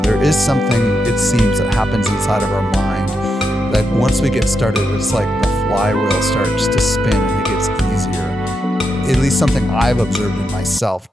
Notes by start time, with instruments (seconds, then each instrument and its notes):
Already playing: tine electric piano A4 F#5
0.03 fingered electric bass G1, tine electric piano G3 B3 D4 B4, string machine G4 D5 B5 D6, flugelhorn G4, kick, closed hi-hat
0.37 closed hi-hat
0.54 tine electric piano G3 B3 D4 B4
0.71 fingered electric bass G1, flugelhorn B4, cross-stick, closed hi-hat
1.05 fingered electric bass A1, closed hi-hat
1.21 tine electric piano G3 B3 D4 B4
1.39 fingered electric bass G1, flugelhorn B4, kick, closed hi-hat
1.72 fingered electric bass G1, kick, closed hi-hat
2.06 fingered electric bass G1, flugelhorn A4, cross-stick, closed hi-hat
2.40 fingered electric bass G1, closed hi-hat
2.73 fingered electric bass G1, tine electric piano G3 C4 E4 C5, string machine C4 E5 C6, flugelhorn G4, kick, closed hi-hat
3.07 flugelhorn G4, closed hi-hat
3.23 tine electric piano G3 C4 E4 C5
3.41 fingered electric bass G1, cross-stick, closed hi-hat
3.75 fingered electric bass A1, kick, closed hi-hat
3.91 tine electric piano G3 C4 E4 B4
3.98 tine electric piano C5
4.08 fingered electric bass G1, kick, closed hi-hat
4.42 fingered electric bass G1, kick, closed hi-hat
4.76 fingered electric bass G1, cross-stick, closed hi-hat
5.09 fingered electric bass G1, flugelhorn A4, closed hi-hat
5.42 fingered electric bass G1, tine electric piano A3 C4 E4 B4, string machine A4 B5, kick, closed hi-hat
5.77 closed hi-hat
5.93 tine electric piano A3 C4 E4 B5, flugelhorn C5
6.11 fingered electric bass G1, cross-stick, closed hi-hat
6.44 fingered electric bass A1, flugelhorn B4, closed hi-hat
6.61 tine electric piano A3 C4 E4 B4
6.78 fingered electric bass G1, kick, closed hi-hat
7.12 fingered electric bass G1, flugelhorn A4, kick, closed hi-hat
7.28 closed hi-hat
7.45 fingered electric bass G1, cross-stick, closed hi-hat
7.79 fingered electric bass G1, tine electric piano F#3 B3 D4 A4, flugelhorn F#4, string machine D5 F#5, kick, closed hi-hat
8.13 closed hi-hat
8.46 closed hi-hat
8.63 tine electric piano F#3 B3 D4 A4
8.80 fingered electric bass G1, cross-stick, closed hi-hat
9.14 fingered electric bass F#1, kick, closed hi-hat
9.30 tine electric piano F#3 B3 D4 A4
9.48 fingered electric bass G1, kick, closed hi-hat
9.81 fingered electric bass G1, kick, closed hi-hat
9.98 closed hi-hat
10.15 fingered electric bass G1, cross-stick, closed hi-hat
10.49 fingered electric bass G1, closed hi-hat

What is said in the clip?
There is something, it seems, that happens inside of our mind that once we get started, it's like the flywheel starts to spin and it gets easier. At least something I've observed in myself.